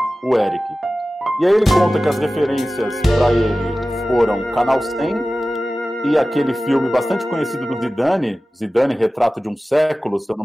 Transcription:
Already playing: C6
0.39 G5
0.83 F5
1.21 B5
1.26 C6
1.66 G#2 A#3 C4 F#4 G#4, kick, snare, closed hi-hat
1.71 C6
2.12 closed hi-hat
2.58 closed hi-hat
3.04 G1 A#3 F4 A4 A#4, kick, crash
3.08 D5

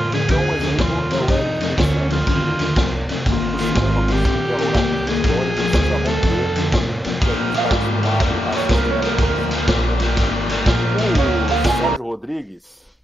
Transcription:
Already playing: A2 F4
0.12 F2 D3 G#4, snare, ride
0.28 D2 F2 D3 G#4, kick, snare, ride
0.61 F2 D3, snare, ride
0.78 D#2 F2 C3 F4, kick, snare, ride
1.11 F2 C3, snare, ride
1.28 F2 C3 D#4, kick, snare, ride
1.61 F2 C3, snare, ride
1.78 D2 F2 D3 C#4, kick, snare, ride
2.09 F2 D3 F4, snare, ride
2.27 D#2 F2 D3, kick, snare, ride
2.59 F2 D3, snare, ride
2.76 C2 F2 C3, kick, snare, ride
3.09 F2 C3, muted upright bass stroke, snare, ride
3.26 G1 D#3 A#3, kick, snare, ride
3.31 F4
3.59 D#3 A#3, snare, ride
3.75 G#1 D#3 C4, kick, snare, ride
4.08 D#3 C4 G4, snare, ride
4.24 A#1 D#3 C4, kick, snare, ride
4.58 D#3 C4, snare, ride
4.74 C2 D#3 A#3, kick, snare, ride
5.07 D#3 A#3 G#4, snare, ride
5.24 A#1 A#2 F3, kick, snare, ride
5.56 A#2 F3, snare, ride
5.73 D2 A#2 G3, kick, snare, ride
6.06 A#2 G3 A4, snare, ride
6.23 F2 C3, kick, snare, ride
6.56 F2 D3, snare, ride
6.72 F2 A2 C3, kick, snare, ride
7.05 F2 C3, muted upright bass stroke, snare, ride
7.21 A#2 F3, kick, snare, ride
7.53 A#2 F3 E5, snare, ride
7.58 F5
7.71 G#2 A#2 G3, kick, snare, ride
8.03 A#2 G3, snare, ride
8.20 F2 A#2 G3, kick, snare, ride
8.52 A#2 G3, snare, ride
8.57 C#5
8.69 C2 A#2 F3, kick, snare, ride
8.74 A#4
8.91 C#5
9.02 A#2 F3, snare, ride
9.07 A#4
9.18 D2 A#2 F3 A#4, kick, snare, ride
9.51 A#2 F3, snare, ride
9.67 A#1 A#2 G3, kick, snare, ride
10.00 A#2 G3, snare, ride
10.17 G#1 A#2 G3, kick, snare, ride
10.49 A#2 G3, snare, ride
10.66 A#1 A#2 F3, kick, snare, ride
10.98 A#2 F3, snare, ride
11.15 D2 A#2 F3 C#5, kick, snare, ride
11.48 A#2 F3 F5, snare, ride
11.64 C2 A#2 G3, kick, snare, ride
11.69 G#5
11.84 A#5

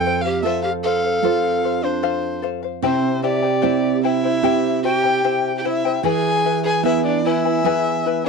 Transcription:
Already playing: F2 A4 G5
0.05 A4 C5 F5
0.21 G4 F5
0.25 C5
0.42 C4 F4 A4 C5 E5 F5
0.63 G4 F5
0.83 A4 C5 F5
1.04 C5 F5
1.22 C4 F4 A4 C5 F5
1.64 A4 C5 F5
1.83 D4 C5 F5
2.03 A4 C5 F5
2.42 A4 C5 F5
2.63 C5 F5
2.82 C3 C4 E4 G4 C5 E5 G5
3.23 E4 G4 C5 D5 E5 G5
3.43 E4 C5 G5
3.62 C4 E4 G4 C5 E5 G5
4.03 E4 C5 E5 G5
4.24 E4 C5 G5
4.43 C4 E4 G4 C5 E5 G5
4.82 E4 F#4 C5 E5 G5
4.96 G4
5.04 E4 C5 G5
5.24 E4 G4 C5 E5 G5
5.58 G4 G5
5.63 E4 C5 E5 G5
5.85 E4 C5 G5
6.03 E3 E4 G#4 B4 E5 G#5
6.45 E4 B4 E5 G#5
6.63 E4 G#4 B4 G#5
6.83 B3 E4 G#4 B4 E5 G#5
7.05 D4 D5
7.24 E4 B4 E5 G#5
7.45 E4 B4 G#5
7.64 B3 E4 G#4 B4 E5 G#5
8.05 E4 B4 E5 G#5
8.24 D4 B4 G#5

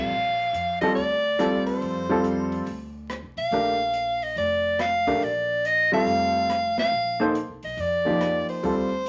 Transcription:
Already playing: G3 C4 F4 A4 F5
0.11 A#1
0.53 F2, closed hi-hat
0.81 G3 C4 F4 A4 D#5, open hi-hat
0.95 D2 D5, open hi-hat
1.39 G3 C4 F4 A4, cross-stick, closed hi-hat
1.66 C5, open hi-hat
1.81 F2, open hi-hat
2.09 G3 C4 F4 A4
2.24 closed hi-hat
2.52 open hi-hat
2.66 D2, open hi-hat
3.10 cross-stick, closed hi-hat
3.23 C2
3.37 B1 F5, open hi-hat
3.51 A#1 A3 D4 G4 A#4, open hi-hat
3.94 closed hi-hat
4.22 D#5, open hi-hat
4.36 F1 D5, open hi-hat
4.79 F5, cross-stick, snare, closed hi-hat
5.07 A3 D4 G4 A#4, kick, open hi-hat
5.21 A#1 D5, open hi-hat
5.65 D#5, closed hi-hat
5.92 G3 C4 F4 A4 F5
6.06 F1, open hi-hat
6.50 cross-stick, closed hi-hat
6.78 F5, snare, open hi-hat
6.92 A#1, open hi-hat
7.20 A#3 D#4 A4 C5
7.35 closed hi-hat
7.48 C2
7.63 B1 D#5, open hi-hat
7.77 F2 D5, open hi-hat
8.05 F3 A#3 D#4 G4
8.21 cross-stick, closed hi-hat
8.48 C5, muted upright bass stroke, open hi-hat
8.63 D2 G3 C4 F4 A4, open hi-hat

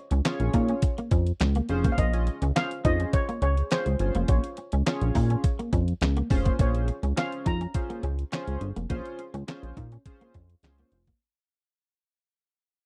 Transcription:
Already playing: C#5
0.11 C#2 C#4, closed hi-hat
0.25 C#4 F4 G#4 C#5, muted clean electric guitar stroke, snare, clap, closed hi-hat
0.40 A#1, closed hi-hat
0.54 A#2 D#4, kick, closed hi-hat
0.69 C#4, closed hi-hat
0.82 muted clean electric guitar stroke, kick, closed hi-hat
0.98 A#3, closed hi-hat
1.11 F2 C#4, kick, closed hi-hat
1.27 closed hi-hat
1.40 C#2, snare, clap, closed hi-hat
1.55 A#3, closed hi-hat
1.69 F1 C#4 F4 G#4 C5, muted clean electric guitar stroke, closed hi-hat
1.84 A#3, kick, closed hi-hat
1.92 F5
1.98 A#1 A#3 D#5, kick, closed hi-hat
2.13 C#4 F4 G#4 D#5, closed hi-hat
2.27 muted clean electric guitar stroke, closed hi-hat
2.42 C#2 C#4, closed hi-hat
2.55 C#4 F4 G#4 C5 F5, muted clean electric guitar stroke, snare, clap, closed hi-hat
2.71 closed hi-hat
2.84 F2 C#4 D#4 F4 G#4 C5 D#5, kick, closed hi-hat
3.00 C#4, closed hi-hat
3.13 C#5, muted clean electric guitar stroke, kick, closed hi-hat
3.29 A#3, closed hi-hat
3.42 C#2 C#4 C#5, closed hi-hat
3.57 G#4 C5, closed hi-hat
3.71 C#4 F4 G#4 C5, snare, clap, closed hi-hat
3.86 C#2, muted clean electric guitar stroke, closed hi-hat
3.99 G1 C#4 F4 G#4 C5, closed hi-hat
4.15 F1 A#3, closed hi-hat
4.28 A#1 A#3 C#5, kick, closed hi-hat
4.44 closed hi-hat
4.57 muted clean electric guitar stroke, closed hi-hat
4.72 C#2 C#4, closed hi-hat
4.86 C#4 F4 G#4 C#5, muted clean electric guitar stroke, snare, clap, closed hi-hat
5.01 A#1, closed hi-hat
5.15 A#2 D#4, kick, open hi-hat
5.30 C#4, closed hi-hat
5.44 muted clean electric guitar stroke, kick, closed hi-hat
5.59 A#3, closed hi-hat
5.73 F2 C#4, kick, closed hi-hat
5.88 closed hi-hat
6.01 C#2, snare, clap, closed hi-hat
6.17 A#3, closed hi-hat
6.30 F1 C#4 F4 G#4 C5, muted clean electric guitar stroke, kick, open hi-hat
6.45 A#3, kick, closed hi-hat
6.59 A#1 A#3 C#4 F4 G#4 C5 C#5, kick, closed hi-hat
6.75 closed hi-hat
6.88 muted clean electric guitar stroke, closed hi-hat
7.03 C#2 C#4, closed hi-hat
7.16 C#4 F4 G#4 C5 F5, muted clean electric guitar stroke, snare, clap, closed hi-hat
7.32 closed hi-hat
7.46 F2 D#4 A#5, kick, closed hi-hat
7.61 C#4, closed hi-hat
7.74 C#4 F4 G#4 C5, muted clean electric guitar stroke, kick, closed hi-hat
7.90 A#3, closed hi-hat
8.03 C#2 C#4, closed hi-hat
8.19 closed hi-hat
8.32 C#4 F4 G#4 C5, snare, clap, closed hi-hat
8.48 C#2, muted clean electric guitar stroke, closed hi-hat
8.61 G1, closed hi-hat
8.76 F1 A#3, closed hi-hat
8.89 A#1 A#3 C#4 F4 G#4 C5, kick, closed hi-hat
9.05 closed hi-hat
9.19 muted clean electric guitar stroke, closed hi-hat
9.34 C#2 C#4, closed hi-hat
9.47 C#4 F4 G#4 C5, muted clean electric guitar stroke, snare, clap, closed hi-hat
9.63 A#1, closed hi-hat
9.77 A#2 D#4, kick, closed hi-hat
9.92 C#4, closed hi-hat
10.06 C#4 F4 G#4 C5, muted clean electric guitar stroke, kick, closed hi-hat
10.21 A#3, closed hi-hat
10.34 F2 C#4, kick, closed hi-hat
10.50 closed hi-hat
10.63 C#2 C#4 F4 G#4 C5, snare, clap, closed hi-hat
10.78 A#3, closed hi-hat
10.92 F1, muted clean electric guitar stroke, closed hi-hat
11.07 A#3, kick, closed hi-hat

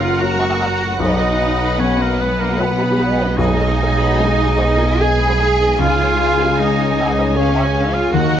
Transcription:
Already playing: F#1 F#2 C#3 F#3 A#3 F#4 A#4 F#5
0.00 F4 F5 F#5
0.19 F#4 A#4 C#5 F#5 A#5
0.39 C#6
0.59 F#4 A#5
0.81 F#5
1.00 B1 B2 B3 D#4 B4 D#5
1.20 D#5
1.40 B3 F#5
1.59 B5
1.78 F#3 B3 C#4 C#5 F#5
1.99 A#3 A#4 D#5
2.18 B3 F#4 B4
2.38 A#3 A#4 D#5
2.58 B3 F#4 B4 F#5
2.80 B5
2.99 F#4 F#5
3.20 D#5
3.37 B1 B2 G#3 D#4 G#4 B4 D#5 G#5
3.61 D#5
3.79 B3 G#5
4.00 B5
4.18 G#3 G#5
4.41 D#5
4.60 D#4 B4
4.83 D#5
5.01 G#4 D#5 G#5
5.22 B5
5.42 D#4 G#5
5.61 D#5
5.79 C#2 C#3 C#4 F4 G#4 F5
6.00 C#5
6.19 C#4 F5
6.40 G#5
6.58 G#3 D#4 D#5 F5
6.81 C#5
6.98 G#4
7.19 C#5
7.35 C#4 G#4 C#5 F5
7.58 G#5
7.75 G#4 F5
7.94 F4 C#5 F5
8.12 D#2 D#3 A#3 D#4 F#4 A#4 D#5 F#5

